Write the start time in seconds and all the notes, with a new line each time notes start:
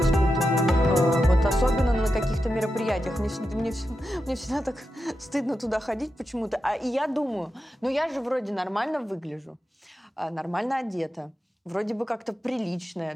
Already playing: B2 E3 G3 B3 E4 G4 A4 E5
0.01 D1, darbuka ka, darbuka dum, cabasa
0.13 G4, kick, cabasa
0.29 darbuka ka
0.41 G4, cabasa
0.57 darbuka ka, darbuka tek, cabasa
0.68 B3, kick, snare, cabasa
0.84 darbuka ka, darbuka tek, low conga
0.96 E4, darbuka dum, cabasa
1.12 darbuka tek, darbuka dum, cabasa
1.23 B1 A4, kick, cabasa
1.40 darbuka tek
1.51 E1 G4, cabasa
1.67 cabasa
1.78 F#1 C#3 F#3 A3 F#4 A4 E5, kick, darbuka ka, cabasa
1.94 F#4
2.06 cabasa
2.22 E1 E5, darbuka ka, darbuka dum, cabasa
2.33 kick, cabasa
2.50 A4, darbuka ka
2.61 cabasa
2.77 B3, darbuka ka, cabasa
2.88 kick, snare, cabasa
3.04 C#4, darbuka tek
3.16 C#2, darbuka tek, cabasa
3.32 E4, darbuka tek, darbuka dum, cabasa
3.44 kick, cabasa
3.59 A4, low conga
3.71 B1, darbuka tek, cabasa
3.87 B3, cabasa
3.98 B1 D3 B3 C#4 E4, kick, darbuka ka, cabasa
4.14 low conga
4.26 E4, cabasa
4.42 A1, darbuka ka, darbuka dum, cabasa
4.54 F#4, kick, cabasa
4.70 darbuka ka
4.81 F#4, cabasa
4.97 darbuka ka, darbuka tek, cabasa
5.08 B3, kick, snare, cabasa
5.24 darbuka ka, darbuka tek, low conga
5.36 E4, darbuka dum, cabasa
5.51 darbuka tek, darbuka dum, cabasa
5.64 F#1 A4, kick, cabasa
5.79 darbuka tek
5.91 B1 F#4, cabasa
6.07 cabasa
6.18 A1 C#3 E3 A3 E4 E5, kick, darbuka ka, cabasa
6.35 G4, low conga
6.46 cabasa
6.61 G1 E5, darbuka ka, darbuka dum, cabasa
6.74 kick, cabasa
6.90 A4, darbuka ka
7.02 cabasa
7.17 B3, darbuka ka, darbuka tek, cabasa
7.29 kick, snare, cabasa
7.45 C#4, darbuka tek
7.56 E4, darbuka tek, cabasa
7.72 B4, darbuka tek, darbuka dum, cabasa
7.84 C#2, kick, cabasa
8.00 E4, low conga
8.11 A1 B3, darbuka tek, low conga, cabasa
8.27 E4, cabasa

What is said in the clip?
испытываю. А, вот особенно на каких-то мероприятиях. Мне, мне, мне всегда так стыдно туда ходить почему-то. А, и я думаю, ну, я же вроде нормально выгляжу, нормально одета вроде бы как-то приличная,